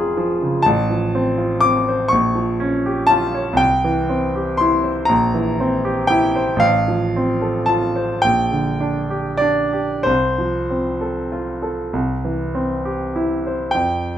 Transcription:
Already playing: F1 F2 C#4 F4 G#4 C#5 A#5 C6
0.17 F3
0.42 C#3
0.62 A1 A5
0.90 F3
1.15 C4
1.38 F4
1.61 C4 D6
1.88 C5
2.08 A#1 C#6
2.35 F3
2.60 C#4
2.86 G4
3.07 F4 A5
3.35 C#5
3.53 C2 G5
3.84 E3
4.09 C4
4.35 G4
4.57 E4 C6
4.84 C5
5.05 A#1 A#5
5.34 E3
5.60 C4
5.85 G4
6.07 E4 G5
6.36 C5
6.56 A1 F5
6.88 F3
7.16 C4
7.41 A4
7.66 F4 A5
7.96 C5
8.22 A#1 G5
8.52 D3
8.80 D4
9.11 G4
9.37 D4 D5
9.73 G4
10.03 C2 C5
10.38 F3
10.70 C4
11.01 A4
11.32 F4
11.62 A4
11.93 C2
12.25 E3
12.55 C4
12.85 G4
13.16 E4
13.47 C5
13.71 F2 G5

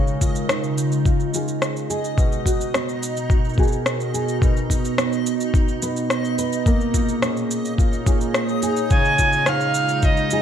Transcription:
Already playing: C#3 G#3 D#4 G#4 A#4 D#5
0.07 cabasa
0.17 F4
0.21 F4, kick, cabasa
0.36 cabasa
0.49 D#4, cross-stick, cabasa
0.64 cabasa
0.78 cabasa
0.92 D#5, cabasa
1.05 F4, kick, cabasa
1.20 cabasa
1.34 D#4 F4 G#4, cabasa
1.48 cabasa
1.62 cross-stick, cabasa
1.77 cabasa
1.90 G#4, cabasa
2.04 cabasa
2.18 B2, kick, cabasa
2.32 cabasa
2.45 B3 F#4, kick, cabasa
2.61 F#4, cabasa
2.74 B3, cross-stick, cabasa
2.89 cabasa
3.03 cabasa
3.15 A#4, cabasa
3.30 F#4, kick, cabasa
3.45 cabasa
3.49 cabasa
3.54 cabasa
3.58 B3 F#4 G#4, kick, cabasa
3.63 cabasa
3.68 cabasa
3.72 cabasa
3.86 cross-stick, cabasa
4.00 cabasa
4.14 G#4, cabasa
4.29 cabasa
4.42 B2, kick, cabasa
4.57 cabasa
4.70 D#4, kick, cabasa
4.75 D#5
4.85 cabasa
4.98 B3, cross-stick, cabasa
5.13 cabasa
5.26 cabasa
5.41 cabasa
5.54 D#4, kick, cabasa
5.68 cabasa
5.82 B3 D#4 B4, cabasa
5.96 cabasa
6.10 cross-stick, cabasa
6.25 cabasa
6.38 B4, cabasa
6.52 cabasa
6.65 A#2 A#3, kick, cabasa
6.77 A#3 G#4, cabasa
6.94 F4, kick, cabasa
6.99 C#5
7.09 cabasa
7.22 C#4, cross-stick, cabasa
7.37 cabasa
7.51 cabasa
7.65 cabasa
7.78 F4, kick, cabasa
7.93 cabasa
8.06 C#4 F4 G#4, kick, cabasa
8.21 cabasa
8.34 cross-stick, cabasa
8.49 cabasa
8.62 G#4, cabasa
8.77 cabasa
8.90 C#3 G#5, kick, cabasa
9.05 cabasa
9.15 G#3 F4, kick, cabasa
9.32 F4, cabasa
9.46 D#4 F5, cross-stick, cabasa
9.61 cabasa
9.74 cabasa
9.89 D#5, cabasa
10.03 F4 D#5, kick, cabasa
10.17 cabasa
10.31 D#4 F4 G#4, cabasa

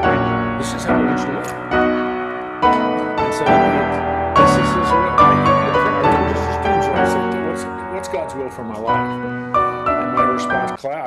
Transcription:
0.03 A#1 A#2 F#3 C#4 F#4 C#5 F#5
0.89 B1 B2 F#3 B3 D4
1.71 B1 B2 F#4 D#5 F#5
2.62 A3 B3 D#4 B4 F#5 B5
3.18 A4 A5
3.46 E1 E2 G3 B3 D4 G4 E5 G5
4.36 D1 D2 F#3 B3 D4 C#5 F#5 C#6
4.90 B4 B5
5.18 G1 G2 D3 B3 D4 D5 B5 D6
5.46 C#5 C#6
5.74 B4 B5
6.04 E1 E2 G3 C#4 A4 A5
6.65 G4 G5
6.93 F#2 F#3 A#3 C#4 F#4 C#5 F#5
8.87 B2 B4 F#5 B5
9.23 B3
9.54 F#4 D5 D6
9.86 D4 E5 E6
10.17 B3 D5 D6
10.50 F#3 G5 G6

